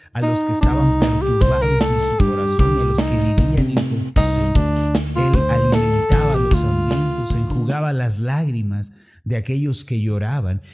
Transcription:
0.23 tenor saxophone D#4
0.61 fingered electric bass C2, tenor saxophone D#4, kick, closed hi-hat
0.82 closed hi-hat
1.02 snare, closed hi-hat
1.21 tenor saxophone G4, closed hi-hat
1.41 fingered electric bass C2, tenor saxophone C5, kick, snare, closed hi-hat
1.61 tenor saxophone A#4, closed hi-hat
1.80 tenor saxophone A4, snare, closed hi-hat
2.01 snare, closed hi-hat
2.19 fingered electric bass G2, tenor saxophone G4, kick, closed hi-hat
2.39 closed hi-hat
2.59 fingered electric bass C2, tenor saxophone G4, kick, closed hi-hat
2.78 closed hi-hat
2.98 tenor saxophone D#4, snare, closed hi-hat
3.18 snare, closed hi-hat
3.38 fingered electric bass C2, kick, closed hi-hat
3.57 fingered electric bass C3, kick, closed hi-hat
3.77 snare, closed hi-hat
3.97 closed hi-hat
4.16 fingered electric bass C2, tenor saxophone D#4, kick, snare, closed hi-hat
4.36 snare, closed hi-hat
4.55 fingered electric bass D2, tenor saxophone D4, kick, closed hi-hat
4.75 snare, closed hi-hat
4.95 snare, closed hi-hat
5.14 tenor saxophone F4, closed hi-hat
5.34 fingered electric bass D2, tenor saxophone C5, kick, closed hi-hat
5.53 closed hi-hat
5.72 tenor saxophone A4, snare, closed hi-hat
5.92 snare, closed hi-hat
6.11 fingered electric bass A1, kick, snare, closed hi-hat
6.31 tenor saxophone G4, closed hi-hat
6.51 fingered electric bass D2, tenor saxophone F4, kick, closed hi-hat
6.71 closed hi-hat
6.91 snare, closed hi-hat
7.11 closed hi-hat
7.30 fingered electric bass D2, kick, closed hi-hat
7.50 fingered electric bass D3, kick, closed hi-hat
7.70 snare, closed hi-hat
7.89 closed hi-hat
8.09 fingered electric bass D2, kick, closed hi-hat
8.29 snare, closed hi-hat

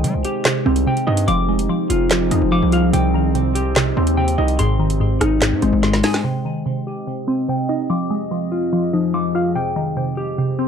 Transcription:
Already playing: ambient pad C3 C4 D#4 G4, synth pluck D#3, clean electric guitar G5
0.04 synth pluck C3, 808-style bass G3, closed hi-hat
0.14 808-style bass C2
0.25 clean electric guitar G4, closed hi-hat
0.45 synth pluck C3, snare, clap, closed hi-hat
0.65 808-style bass C2, clean electric guitar C4, synth pluck C4
0.76 closed hi-hat
0.87 synth pluck C3, clean electric guitar G5
0.97 closed hi-hat
1.07 808-style bass G2, synth pluck D#4, clean electric guitar D#5
1.17 closed hi-hat
1.28 808-style bass F1, ambient pad F3 C4 G#4, synth pluck F3, clean electric guitar D6, closed hi-hat
1.49 synth pluck G#3
1.59 closed hi-hat
1.69 synth pluck F3
1.90 808-style bass F1, clean electric guitar F4, closed hi-hat
2.11 synth pluck F3, snare, clap, closed hi-hat
2.31 808-style bass F2, clean electric guitar F3, synth pluck D#4, closed hi-hat
2.42 808-style bass F1
2.52 synth pluck F3, clean electric guitar D6
2.62 808-style bass C2
2.72 synth pluck F4, clean electric guitar F5, closed hi-hat
2.93 808-style bass C2, ambient pad C3 G4, synth pluck C3, clean electric guitar G5, closed hi-hat
3.14 synth pluck D#3
3.35 synth pluck C3, closed hi-hat
3.55 clean electric guitar G4, closed hi-hat
3.76 synth pluck C3, snare, clap, closed hi-hat
3.97 808-style bass D#2, clean electric guitar C4, synth pluck C4
4.07 closed hi-hat
4.17 synth pluck C3, clean electric guitar G5
4.28 closed hi-hat
4.38 808-style bass C2, synth pluck D#4, clean electric guitar D#5
4.48 closed hi-hat
4.59 808-style bass G#1, synth pluck G#2, ambient pad G#3 G#4 C5 D#5, clean electric guitar C6, closed hi-hat
4.80 synth pluck D#3
4.90 closed hi-hat
5.00 synth pluck G#2
5.20 808-style bass G#1, clean electric guitar D#4, cross-stick, closed hi-hat
5.42 synth pluck G#2, snare, clap, closed hi-hat
5.52 808-style bass G#2
5.62 808-style bass G#1, clean electric guitar G#3, synth pluck C4, closed hi-hat
5.73 808-style bass G#1
5.83 synth pluck G#2, clean electric guitar C6, snare
5.93 snare
6.03 synth pluck D#4, clean electric guitar G#5, snare, open hi-hat
6.14 snare
6.24 synth pluck C3, ambient pad C3 C4 G4 D#5, clean electric guitar G5
6.45 synth pluck D#3
6.66 synth pluck C3
6.87 clean electric guitar G4
7.07 synth pluck C3
7.27 clean electric guitar C4, synth pluck C4
7.49 synth pluck C3, clean electric guitar G5
7.69 synth pluck D#4, clean electric guitar D#5
7.90 ambient pad F2 F3 G#4, synth pluck F3, clean electric guitar D6
8.10 synth pluck G#3
8.31 synth pluck F3
8.52 clean electric guitar F4
8.73 synth pluck F3
8.93 clean electric guitar F3, synth pluck D#4
9.14 synth pluck F3, clean electric guitar D6
9.35 synth pluck F4, clean electric guitar F5
9.55 ambient pad C3 G3 D#4 C5, synth pluck C3, clean electric guitar G5
9.76 synth pluck D#3
9.97 synth pluck C3
10.17 clean electric guitar G4
10.38 synth pluck C3
10.59 clean electric guitar C4, synth pluck C4

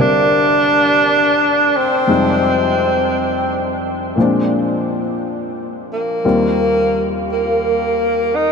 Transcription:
Already playing: grand piano C2 C3 D#3 A#3 D4
0.00 grand piano D3 G3 C4, tenor saxophone D4
1.77 tenor saxophone C4
2.07 grand piano F2 C3 G3 G#3 D#4
4.16 grand piano A#2 F3 G#3
4.20 grand piano C4 D4
5.93 tenor saxophone A#3
6.24 grand piano D#2 D#3 G3 C4 F4
7.32 tenor saxophone A#3
8.35 tenor saxophone D#4

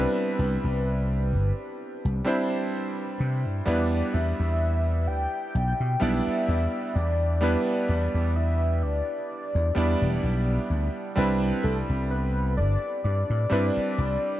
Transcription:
Already playing: electric grand piano G3 C4 D4 E4 B4, soft synth lead B4
0.39 slap bass C2
0.64 slap bass C2
1.33 slap bass G1
2.05 slap bass C2
2.25 electric grand piano G3 C4 D4 E4 C5
3.20 slap bass C3
3.45 slap bass G2
3.65 slap bass E2, electric grand piano G3 B3 D4 E4 B4, soft synth lead D5
4.13 slap bass E2, soft synth lead E5
4.40 slap bass E2
5.07 slap bass D2, soft synth lead G5
5.55 slap bass B1
5.80 slap bass B2
6.00 slap bass B1, electric grand piano G3 B3 D4 E4 D5, soft synth lead E5
6.27 muted slap bass stroke
6.48 slap bass E2
6.95 slap bass E2, soft synth lead D5
7.41 electric grand piano G3 B3 D4 E4 B4
7.89 slap bass E2, soft synth lead D5
8.14 slap bass E2
8.36 soft synth lead E5
8.83 slap bass D2, soft synth lead D5
9.55 slap bass E2
9.75 slap bass E2, electric grand piano G3 B3 D4 E4 D5
10.02 slap bass E1
10.23 slap bass B1
10.70 slap bass D2
11.16 slap bass C2, electric grand piano G3 C4 D4 E4 B4
11.63 slap bass C2, soft synth lead A4
11.89 slap bass C2
12.10 soft synth lead B4
12.57 slap bass G1, soft synth lead D5
13.04 slap bass G2, soft synth lead D5
13.30 slap bass A2
13.50 slap bass G2, electric grand piano G3 C4 D4 E4 B4
13.77 muted slap bass stroke
13.98 slap bass C2

